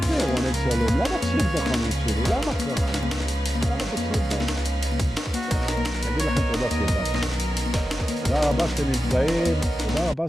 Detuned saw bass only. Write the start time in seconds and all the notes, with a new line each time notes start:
0.02 C#2
0.46 C#2
1.05 G#1
1.23 F2
1.40 C#2
1.83 C#2
2.25 G#1
2.42 G#1
2.77 C#2
3.20 C#2
3.80 G#1
3.97 F2
4.14 C#2
4.57 C#2
5.09 G#1
5.51 B1
5.94 B1
6.54 F#1
6.71 D#2
6.88 B1
7.31 B1
7.74 F#1
7.91 F#1
8.25 B1
8.69 B1
9.28 F#1
9.45 D#2
9.62 B1
10.06 B1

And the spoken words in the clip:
זה רונן שלום? למה צ'ילבה חמוד שלי? למה ככה? למה בצ'ילבה? אז אגיד לכם תודה שהבאתם. תודה רבה שאתם נמצאים, תודה רבה